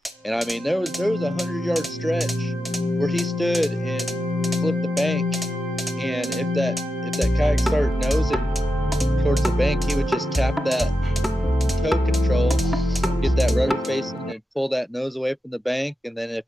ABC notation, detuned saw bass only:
X:1
M:4/4
L:1/16
Q:"Swing 16ths" 1/4=134
K:Gdor
V:1 name="Detuned saw bass" clef=bass
z16 | z16 | z16 | z16 |
B,,,6 F,,,2 B,,, z F,,,6 | B,,,6 F,,,2 F,,, z3 B,,, z3 | F,,,6 C,,2 F,,, z C,,6 | F,,,6 C,,2 C,, z6 z |]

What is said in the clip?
and I mean there was there was a hundred yard stretch where he stood and flipped the bank, and if that if that kayak started nosing towards the bank, he would just tap that toe control, get that rudder facing, and pull that nose away from the bank, and then if